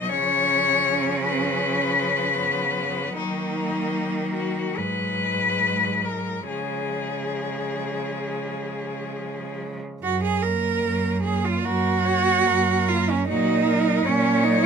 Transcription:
Already playing: B2 F#3 D#4
0.08 C#3 F3 C#4 C#5
1.25 B4
2.40 B3
3.17 D#3 F#3 A#3 D#4
4.33 F#4
4.77 G#2 F#3 G#3 B4
6.05 A#4
6.48 C#3 F3 G#3 G#4
10.03 F#2 F#4
10.24 G#4
10.43 A#3 A#4
10.84 F#2
11.23 A#3 G#4
11.45 F4
11.65 F#2 F#4 A#4
12.05 A#3 C#5
12.46 F#2 A#4
12.89 A#3 F4
13.10 C#4
13.28 A#2 F#3 D#4 F#4
13.67 F#3 A#4
14.05 A#2 C#4 C#5
14.44 F#3 D#4

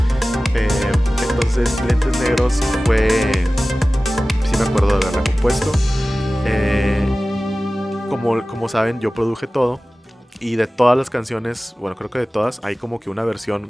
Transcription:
Already playing: A#3 D4 F4 A#4 C5
0.10 C2 C4 C5, closed hi-hat
0.22 A#3 A#4, cross-stick, open hi-hat
0.34 C2 G4 G5, closed hi-hat
0.46 C4 C5, finger snap, kick, closed hi-hat
0.58 C5 C6, cross-stick, closed hi-hat
0.70 C2 A#3 A#4, open hi-hat
0.82 C2 C5 C6, closed hi-hat
0.94 D4 D5, kick, cross-stick, closed hi-hat
1.06 C2 G4 G5, closed hi-hat
1.18 G4 G5, open hi-hat
1.30 C2 C4 C5, cross-stick, closed hi-hat
1.42 A4 A5, finger snap, kick, closed hi-hat
1.54 C4 C5, closed hi-hat
1.66 C2 A#3 A#4, cross-stick, open hi-hat
1.78 C2 G4 G5, closed hi-hat
1.90 C4 D#4 G4 C5 D#5, kick, closed hi-hat
2.02 C2 C5 C6, cross-stick, closed hi-hat
2.14 A#3 A#4, open hi-hat
2.26 C2 C5 C6, closed hi-hat
2.38 D4 D#4 D5 D#5, finger snap, kick, cross-stick, closed hi-hat
2.50 G4 G5, closed hi-hat
2.62 C2 G4 G5, open hi-hat
2.74 C2 C4 C5, cross-stick, closed hi-hat
2.86 A4 A5, kick, closed hi-hat
2.98 C2 C4 C5, closed hi-hat
3.10 A#3 C4 A#4 C5, cross-stick, open hi-hat
3.22 C2 G4 G5, closed hi-hat
3.34 C4 C5, finger snap, kick, open hi-hat
3.46 C5 C6, cross-stick, closed hi-hat
3.58 C2 A#3 A#4, open hi-hat
3.70 C2 C5 C6, closed hi-hat
3.82 A3 D4 G4 D5, kick, cross-stick, closed hi-hat
3.94 C2 G4 G5, closed hi-hat
4.06 A3 G4 A4 G5, open hi-hat
4.18 C2 C4 C5, cross-stick, closed hi-hat
4.30 A4 A5, finger snap, kick, closed hi-hat
4.42 C4 C5, closed hi-hat
4.54 C2 A3 A4, cross-stick, open hi-hat
4.66 C2 G4 G5, closed hi-hat
4.78 C4 C5, kick, closed hi-hat
4.90 C2 C5 C6, cross-stick, closed hi-hat
5.02 A3 A4, finger snap, open hi-hat
5.14 C2 C5 C6, closed hi-hat
5.26 D4, finger snap, kick, cross-stick, closed hi-hat
5.38 G4 G5, closed hi-hat
5.50 C2 G4 G5, open hi-hat
5.62 G1 C4 C5, cross-stick, open hi-hat
5.74 C2 G3 C4 D#4 G4 D5, kick, crash

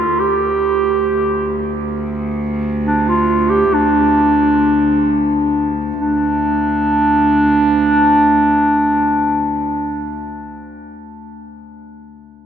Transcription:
Already playing: D2 F4
0.12 D2
0.20 G4
2.87 D4
3.09 F4
3.50 G4
3.74 D4
6.00 D2 D4

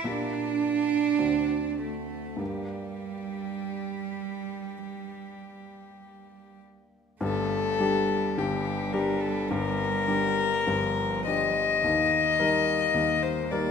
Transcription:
0.04 A#2 A#3 D4 G4 D5
1.19 D2 C4 D4 F#4
1.79 A3 A4
2.36 G2 G3 A#3 D4 G4
2.41 G4
7.21 G1 G2 A3 A4
7.79 G3 D4 G4
8.38 G1 G2 G4
8.93 G3 D4 G4 A#4
9.21 A4
9.49 G1 G2 A#4
10.07 G3 D4 G4
10.67 G1 G2 F3
11.26 G3 D4 G4 D#5
11.84 D#2 D#3
12.39 G3 D#4 A#4
12.94 D#2 D#3 A#3
13.23 C5
13.51 G3 D#4 A#4 D5

